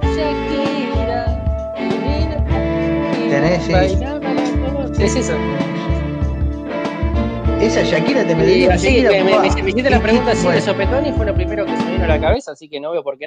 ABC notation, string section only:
X:1
M:4/4
L:1/16
Q:"Swing 16ths" 1/4=97
K:Dm
V:1 name="String section"
[B,^CGA]8- [B,CGA]2 z [B,CGA]4 z | [E,A,DE]8- [E,A,DE]2 z [F,A,DE]3 z2 | [D,F,A,E]8- [D,F,A,E]2 z [F,A,DE]3 [A,B,DF] z | [F,B,DA]8- [F,B,DA]2 z [B,DFA]3 z2 |
[B,,^CGA]8- [B,,CGA]2 z [B,CGA]4 z |]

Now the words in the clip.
Shakira, divina Shakira, Tenés, sí. bailaba la cosa. Es esa. Esa Shakira te me diría. así, Shakira, me, me- me- me hiciste la pregunta así bueno, de sopetón y fue lo primero que se me vino a la cabeza, así que no veo por qué